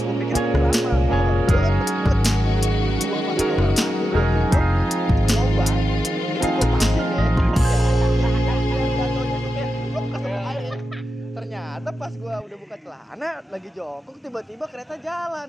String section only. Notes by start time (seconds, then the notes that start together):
Already playing: G#3 A#3 C#4
1.49 D#3 F#4
4.52 D#3 C4 F4
7.56 C#3 A#3 G#4 C5